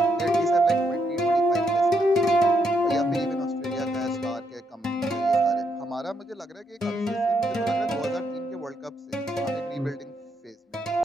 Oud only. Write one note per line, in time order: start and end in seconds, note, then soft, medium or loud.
0.00 0.19 E4 medium
0.20 0.27 F4 medium
0.27 0.34 G4 medium
0.34 0.56 F4 medium
0.69 1.20 C4 medium
1.18 1.55 F4 medium
1.55 1.67 E4 medium
1.67 1.92 F4 medium
1.92 2.15 G4 medium
2.16 2.23 F4 medium
2.23 2.27 G4 medium
2.27 2.41 F4 medium
2.41 2.64 E4 medium
2.65 2.90 F4 medium
2.90 3.14 C#4 medium
3.15 3.63 C4 medium
3.64 3.70 C4 medium
3.71 3.78 C4 soft
3.79 3.85 C4 medium
3.87 3.93 C4 soft
3.94 4.00 C4 soft
4.01 4.06 C4 soft
4.08 4.13 C4 soft
4.14 4.21 C4 soft
4.23 4.30 C4 medium
4.84 5.02 C4 medium
5.02 5.06 C4 medium
5.02 5.04 C#4 medium
5.07 5.10 C#4 medium
5.07 5.33 F4 medium
5.33 6.38 C4 medium
6.81 7.06 G#3 medium
7.07 7.44 A#3 medium
7.43 7.55 C4 medium
7.54 7.67 A#3 medium
7.67 7.88 C4 medium
7.89 8.03 C#4 medium
7.89 7.92 E4 medium
8.04 8.75 C4 medium
9.13 9.29 C#4 medium
9.28 9.40 F4 medium
9.37 9.47 C#4 medium
9.47 10.28 C4 medium
10.74 10.85 E4 medium
10.86 11.03 F4 medium